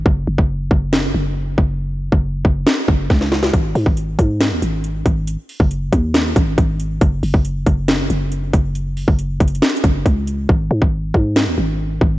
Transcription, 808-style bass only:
X:1
M:4/4
L:1/16
Q:1/4=138
K:F#mix
V:1 name="808-style bass" clef=bass
F,,,2 F,,, F,,,3 F,,,4 F,,,4 F,,,2- | F,,,3 F,,,3 F,,,2 z2 F,,,2 C,,4 | G,,,2 G,, G,,,3 G,,3 D,, G,,,4 G,,,2- | G,,, z2 F,,,3 D,,4 G,,,2 G,,,4 |
F,,,2 F,,, F,,,3 F,,,4 F,,,4 F,,,2- | F,,,3 F,,,3 F,,,2 z2 F,,,2 C,,4 | G,,,2 G,, G,,,3 G,,3 D,, G,,,4 G,,,2 |]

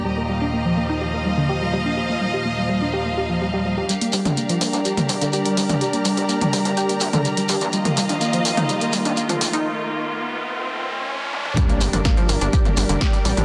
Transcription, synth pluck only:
X:1
M:4/4
L:1/16
Q:1/4=125
K:Gm
V:1 name="Synth pluck"
G, B, G, D B, F, B, E G B, G, D, G G, G, D | G B, G, G B, G, G, D G B, G F, G, G, G, G | G, B, G, D B, F, B, D G B, G, D, G G, G, D | G B, G, G B, G, G, D G B, G D, G, G, G, D |
G, B, G, D B, F, B, E G, B, G, D B, F, B, E | z16 | G, B, G, D B, F, B, D G B, G, D, G G, G, D |]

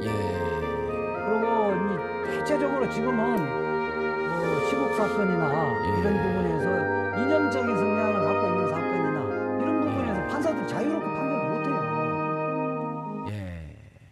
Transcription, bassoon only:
X:1
M:4/4
L:1/8
Q:1/4=110
K:Eb
V:1 name="Bassoon" clef=bass
F,,2 F,,2 F,,2 F,,2 | E,,2 E,,2 E,,2 E,,2 | F,,2 F,,2 F,,2 F,,2 | G,,2 G,,2 G,,2 G,,2 |
A,,4 B,,2 B,,2 | E,6- E, z |]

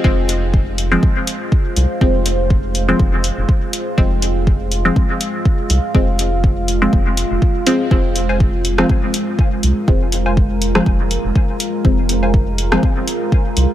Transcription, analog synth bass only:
X:1
M:4/4
L:1/16
Q:"Swing 16ths" 1/4=122
K:Fm
V:1 name="Analog synth bass" clef=bass
F,,,6- F,,, z6 z C,, z | F,,,6- F,,, z F,,,2 z F,,, z4 | F,,,6- F,,, z6 z C,, z | F,,,6- F,,, z F,,,2 z F,,, z4 |
F,,,6- F,,, z6 z C,, z | F,,,6- F,,, z F,,,2 z F,,, z4 | F,,,6- F,,, z6 z C,, z |]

